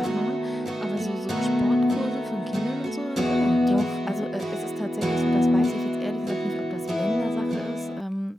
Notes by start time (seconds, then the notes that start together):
0.03 D#3 A3 B3 F#4
0.66 D#3 A3 B3 F#4
0.97 A3 B3 F#4
1.29 B2 D#3 A3 B3 F#4
1.90 D#3 A3 B3 F#4
2.53 D#3 A3 B3 F#4
2.84 A3 B3 F#4
3.16 E2 B2 E3 G#3 B3 F#4
3.78 E3 G#3 B3 F#4
4.40 E3 G#3 B3 F#4
5.01 E2 B2 E3 G#3 B3 F#4
5.64 E3 G#3 B3 F#4
6.27 E3 G#3 B3 F#4
6.88 E2 B2 E3 G#3 B3 E4
7.51 E3 G#3 B3 E4